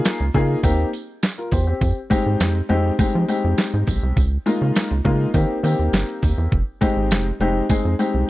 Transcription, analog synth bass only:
0.20 C#2
0.34 C#3
0.63 D#2
1.52 E2
1.81 F2
2.26 G#2
2.40 F2
2.70 F2
2.99 F3
3.15 F3
3.44 F2
3.74 G#2
3.88 B1
4.03 C2
4.17 C#2
4.62 C#3
4.91 C#2
5.05 C#3
5.34 D#3
5.64 D#3
5.79 D#2
5.93 G1
6.23 D#2
6.38 E2
6.52 F1
6.96 G#1
7.10 F1
7.40 F1
7.70 F2
7.85 F2
8.14 C2

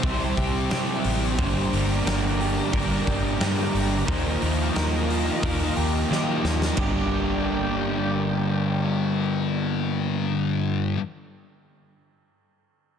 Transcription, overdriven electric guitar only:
0.02 C3 G3 C4 E4
0.70 C3 G3 C4 E4
1.37 G2 D3 G3 A#3 D4
1.71 G3 A#3 D4
2.05 D3 G3 A#3 D4
2.72 G2 D3 G3 A#3 D4
3.39 D3 G3 A#3 D4
4.06 D#3 F3 A#3 D#4
4.41 F3 A#3 D#4
4.74 D#3 F3 A#3 D#4
5.43 D#3 F3 A#3 D#4
6.10 D#3 F3 A#3 D#4
6.76 G2 D3 G3 A#3
6.80 D4

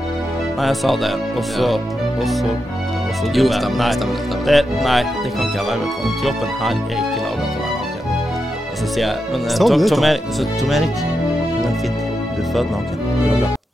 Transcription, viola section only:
Already playing: D4 E4
0.62 C#4
1.99 B3 D4
2.68 A#3 E4
3.35 B3 D4
4.68 G#3 D4
4.92 B3 E4
5.15 G#3 D4
5.36 B3 E4
5.59 G#3 D4
5.80 B3 E4
6.03 A3 C#4
6.24 A3 C#4
6.47 A3 C#4
6.69 A3 C#4
6.92 A3 C#4
7.15 A3 C#4
7.37 F#3 D4
7.59 B3
7.83 F#3 D4
8.05 G#3 D4
8.30 B3 E4
8.53 G#3 D4
8.77 E3 C#4
9.02 A3 E4
9.27 E3 C#4
9.51 A3 E4
9.75 E3 C#4
10.00 A3 E4
10.24 A3 C#4
10.36 C#4
10.48 E4
10.59 A4
10.71 E4
10.83 C#4
10.95 B3 D4
11.06 D4
11.17 E4
11.29 G#4
11.41 E4
11.52 D4
11.63 A3 C#4
11.75 C#4
11.86 E4
11.97 A4
12.09 E4
12.19 C#4
12.31 A3
12.42 C#4
12.54 E4
12.65 A4
12.75 E4
12.87 C#4
12.99 F#3 B3
13.11 B3
13.21 D4
13.33 F#4
13.44 D4

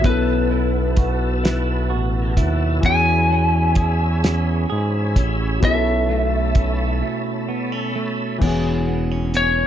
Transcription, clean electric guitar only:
Already playing: E3 C#4 G#4
0.04 B2
0.51 E4
0.98 F#4
1.44 E4
1.90 F#4
2.37 E4
2.84 E3
3.30 C#4
3.77 G#4
4.24 C#4
4.70 G#4
5.16 C#4
5.62 B2
6.09 A3
6.55 C#4
7.02 A3
7.49 B3
7.72 C#4
7.95 A3
8.41 E3 G#4
8.88 B3
9.11 C#4
9.35 B3

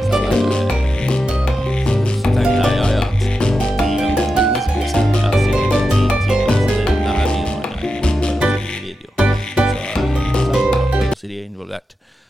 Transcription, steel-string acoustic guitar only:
0.12 A#3 D4 G4
0.31 D3 G3 A#3 D4 G4
0.50 A#3 D4 G4
0.70 C3 D#3 G3 C4 G4
1.08 C3 D#3 G3 C4 G4
1.47 muted steel-string acoustic guitar stroke
1.66 G3 C4 G4
1.85 C3 D#3 G3 C4 G4
2.05 G3 C4 G4
2.24 B2 D3 G3 B3 G4
2.62 B2 D3 G3 B3 G4
3.02 muted steel-string acoustic guitar stroke
3.21 G3 B3 G4
3.40 B2 D3 G3 B3 G4
3.59 G3 B3 G4
3.78 D3 G#3 D4 F4
4.16 D3 G#3 D4 F4
4.55 muted steel-string acoustic guitar stroke
4.74 G#3 D4 F4
4.94 D3 G#3 D4 F4
5.13 G#3 D4 F4
5.32 B2 D3 G3 B3 G4
5.70 B2 D3 G3 B3 G4
6.09 muted steel-string acoustic guitar stroke
6.28 G3 B3 G4
6.46 B2 D3 G3 B3 G4
6.66 G3 B3 G4
6.85 D3 G#3 D4 F4
7.25 D3 G#3 D4 F4
7.64 muted steel-string acoustic guitar stroke
7.82 G#3 D4 F4
8.01 D3 G#3 D4 F4
8.21 G#3 D4 F4
8.40 D3 G3 B3
9.18 D3 G3 B3
9.57 D3 G3 B3
9.95 C3 D#3 G3 D4 G4
10.34 C3 D#3 G3 D4 G4
10.73 muted steel-string acoustic guitar stroke
10.92 G3 D4 G4

